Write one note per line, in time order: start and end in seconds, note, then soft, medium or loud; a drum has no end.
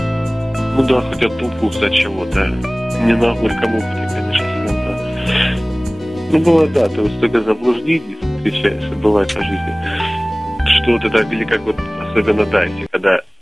0.00 1.10 A1 loud
0.00 0.26 A2 medium
0.00 0.27 E3 medium
0.00 0.25 A3 medium
0.00 2.29 A3 medium
0.00 0.27 C4 medium
0.00 2.29 C4 medium
0.00 0.27 E4 medium
0.00 2.28 E4 medium
0.00 0.27 C5 medium
0.00 0.53 E5 medium
0.26 0.56 A3 medium
0.26 0.56 C4 medium
0.26 0.57 E4 medium
0.26 0.57 C5 medium
0.26 shaker medium
0.40 shaker soft
0.55 0.86 A2 medium
0.55 0.85 E3 medium
0.55 0.84 A3 medium
0.55 0.85 C4 medium
0.55 0.86 E4 medium
0.55 0.86 C5 medium
0.55 1.98 E5 medium
0.55 shaker loud
0.70 shaker soft
0.84 1.00 A3 medium
0.84 1.00 C4 medium
0.84 1.00 E4 medium
0.84 shaker medium
0.88 0.99 C5 medium
0.99 1.30 C4 soft
0.99 1.30 E4 soft
0.99 1.29 C5 soft
0.99 shaker soft
1.03 1.31 A3 soft
1.13 2.28 E2 medium
1.13 shaker loud
1.30 1.43 A3 soft
1.30 1.44 C4 medium
1.30 1.45 E4 medium
1.30 1.44 C5 medium
1.43 1.59 A3 medium
1.43 1.59 C4 medium
1.43 1.58 E4 medium
1.43 1.57 C5 medium
1.43 shaker medium
1.58 1.73 A3 soft
1.58 1.73 C4 soft
1.58 1.73 E4 soft
1.58 1.73 C5 medium
1.58 shaker soft
1.72 2.03 A2 medium
1.72 2.03 E3 medium
1.72 2.02 A3 medium
1.72 2.02 C4 medium
1.72 2.03 E4 medium
1.72 2.04 C5 medium
1.72 shaker loud
2.02 2.17 A3 medium
2.02 2.18 C4 medium
2.02 2.17 E4 medium
2.02 2.16 C5 medium
2.02 shaker medium
2.18 2.34 A3 medium
2.18 2.33 C4 medium
2.18 2.32 E4 medium
2.18 2.32 C5 medium
2.31 3.46 B1 loud
2.31 2.62 B2 medium
2.31 7.00 F#3 medium
2.31 2.62 F#3 medium
2.31 4.65 B3 medium
2.31 2.60 B3 loud
2.31 6.99 D#4 loud
2.31 2.61 D#4 medium
2.31 2.62 F#4 loud
2.31 shaker loud
2.35 2.63 B4 loud
2.61 2.91 B3 medium
2.61 2.92 D#4 medium
2.61 2.92 F#4 medium
2.61 2.93 B4 medium
2.61 3.47 D#5 medium
2.61 shaker medium
2.77 shaker soft
2.90 3.21 B2 medium
2.90 3.21 F#3 medium
2.90 3.21 B3 medium
2.90 3.21 D#4 medium
2.90 3.22 F#4 medium
2.90 3.22 B4 medium
2.90 shaker loud
3.06 shaker soft
3.21 3.36 B3 medium
3.21 3.36 D#4 medium
3.21 3.36 F#4 medium
3.21 3.35 B4 medium
3.21 shaker medium
3.35 3.66 B3 soft
3.35 3.66 D#4 soft
3.35 3.66 F#4 soft
3.35 3.65 B4 medium
3.35 shaker soft
3.50 4.64 F#2 medium
3.50 3.80 G5 loud
3.50 shaker medium
3.66 3.79 B3 soft
3.66 3.80 D#4 soft
3.66 3.81 F#4 soft
3.66 3.80 B4 soft
3.79 3.94 B3 medium
3.79 3.95 D#4 medium
3.79 3.94 F#4 medium
3.79 4.41 F#5 medium
3.79 shaker medium
3.83 3.93 B4 medium
3.94 4.09 B3 soft
3.94 4.09 D#4 soft
3.94 4.09 F#4 soft
3.94 4.09 B4 soft
3.94 shaker soft
4.09 4.38 B2 medium
4.09 4.39 F#3 medium
4.09 4.37 B3 medium
4.09 4.38 D#4 medium
4.09 4.39 F#4 medium
4.09 4.40 B4 medium
4.09 shaker loud
4.38 4.53 B3 medium
4.38 4.53 D#4 medium
4.38 4.53 F#4 medium
4.38 4.52 B4 medium
4.38 4.69 E5 medium
4.38 shaker medium
4.53 4.67 B3 medium
4.53 4.67 D#4 soft
4.53 4.68 F#4 medium
4.53 4.68 B4 medium
4.67 5.82 B1 loud
4.67 4.97 B2 medium
4.67 4.97 F#3 medium
4.67 7.02 A3 medium
4.67 4.96 B3 medium
4.67 4.97 D#4 medium
4.67 4.98 F#4 medium
4.67 4.98 B4 medium
4.67 6.71 D#5 medium
4.67 shaker medium
4.97 5.24 B3 medium
4.97 5.25 D#4 medium
4.97 5.25 F#4 medium
4.97 5.26 B4 medium
4.97 shaker medium
5.12 shaker soft
5.25 5.56 B2 medium
5.25 5.56 F#3 medium
5.25 5.53 B3 medium
5.25 5.54 D#4 medium
5.25 5.56 F#4 medium
5.25 5.57 B4 medium
5.25 shaker loud
5.42 shaker soft
5.54 5.70 B3 medium
5.54 5.71 D#4 medium
5.54 5.70 F#4 medium
5.54 5.69 B4 medium
5.54 shaker medium
5.70 6.02 B3 soft
5.70 6.01 D#4 soft
5.70 6.00 F#4 medium
5.70 5.98 B4 medium
5.70 shaker soft
5.85 7.00 F#2 medium
5.85 shaker loud
6.00 6.13 B3 soft
6.00 6.14 D#4 soft
6.00 6.15 F#4 medium
6.00 6.15 B4 medium
6.00 shaker soft
6.15 6.30 B3 medium
6.15 6.30 D#4 medium
6.15 6.30 F#4 medium
6.15 6.29 B4 medium
6.30 6.44 B3 soft
6.30 6.44 D#4 soft
6.30 6.44 F#4 soft
6.30 6.45 B4 soft
6.30 shaker soft
6.44 6.74 B2 medium
6.44 6.74 F#3 medium
6.44 6.73 B3 medium
6.44 6.74 D#4 medium
6.44 6.75 F#4 medium
6.44 6.75 B4 medium
6.44 shaker medium
6.60 shaker soft
6.74 6.89 B3 medium
6.74 6.90 D#4 medium
6.74 6.90 F#4 medium
6.74 6.88 B4 medium
6.74 shaker medium
6.89 7.03 B3 medium
6.89 7.04 D#4 medium
6.89 7.04 F#4 medium
6.89 7.04 B4 medium
6.89 shaker soft
7.03 7.32 B1 medium
7.03 7.33 B2 medium
7.03 7.34 F#3 medium
7.03 7.32 B3 medium
7.03 7.34 D#4 medium
7.03 7.34 F#4 medium
7.03 7.34 B4 medium
7.34 7.62 B3 medium
7.34 7.63 D#4 medium
7.34 7.63 F#4 medium
7.34 7.64 B4 medium
7.62 7.78 B2 medium
7.62 7.78 F#3 medium
7.62 7.78 B3 medium
7.62 7.78 D#4 medium
7.62 7.77 F#4 medium
7.62 7.76 B4 medium
7.78 7.91 B3 soft
7.78 7.92 D#4 soft
7.78 7.93 F#4 soft
7.78 7.92 B4 soft
7.92 8.21 B3 medium
7.92 8.21 D#4 medium
7.92 8.21 F#4 medium
7.92 8.22 B4 medium
8.21 9.37 D2 loud
8.21 8.36 D3 medium
8.21 8.37 A3 medium
8.21 8.36 C4 medium
8.21 8.36 F#4 medium
8.21 8.34 C5 medium
8.35 8.48 C4 soft
8.35 8.50 F#4 soft
8.35 8.51 C5 medium
8.49 8.80 A3 medium
8.49 8.80 C4 medium
8.49 8.80 F#4 medium
8.49 8.81 C5 medium
8.80 9.10 D3 medium
8.80 9.08 A3 medium
8.80 9.09 C4 medium
8.80 9.10 F#4 medium
8.80 9.11 C5 medium
9.09 9.25 A3 medium
9.09 9.25 C4 medium
9.09 9.24 F#4 medium
9.09 9.23 C5 medium
9.24 9.39 C4 soft
9.24 9.39 F#4 soft
9.24 9.39 C5 medium
9.38 10.55 E2 medium
9.38 9.84 E3 medium
9.38 9.84 A3 medium
9.38 12.86 B3 medium
9.38 9.84 D4 medium
9.38 9.83 G4 medium
9.38 9.82 B4 medium
9.38 9.99 G5 medium
9.42 12.86 G3 medium
9.83 9.99 D4 soft
9.83 9.99 G4 soft
9.83 9.99 B4 medium
9.99 10.29 E3 medium
9.99 10.27 A3 medium
9.99 10.29 D4 medium
9.99 10.29 G4 medium
9.99 10.30 B4 medium
9.99 10.59 A5 medium
10.29 10.44 A3 medium
10.29 10.44 D4 medium
10.29 10.45 G4 medium
10.29 10.43 B4 medium
10.44 10.75 D4 soft
10.44 10.74 G4 soft
10.44 10.73 B4 soft
10.59 11.73 D2 medium
10.59 11.81 G5 medium
10.74 10.89 D4 soft
10.74 10.89 G4 soft
10.74 10.89 B4 soft
10.89 11.03 A3 medium
10.89 11.04 D4 medium
10.89 11.04 G4 medium
10.89 11.03 B4 medium
11.05 11.20 D4 soft
11.05 11.20 G4 soft
11.05 11.19 B4 soft
11.20 11.49 E3 medium
11.20 11.48 A3 medium
11.20 11.48 D4 medium
11.20 11.49 G4 medium
11.20 11.49 B4 medium
11.49 11.78 A3 medium
11.49 11.78 D4 medium
11.49 11.79 G4 medium
11.49 11.79 B4 medium
11.78 12.86 E2 medium
11.78 12.22 E3 medium
11.78 12.22 A3 medium
11.78 12.22 D4 medium
11.78 12.23 G4 medium
11.78 12.23 B4 medium
11.78 12.86 D5 medium
12.24 12.38 D4 soft
12.24 12.38 G4 soft
12.24 12.37 B4 medium
12.37 12.66 E3 medium
12.37 12.64 A3 medium
12.37 12.66 D4 medium
12.37 12.67 G4 medium
12.37 12.67 B4 medium
12.66 12.81 A3 medium
12.66 12.81 D4 medium
12.66 12.81 G4 medium
12.66 12.79 B4 medium
12.80 12.86 D4 soft
12.80 12.86 G4 soft
12.80 12.86 B4 medium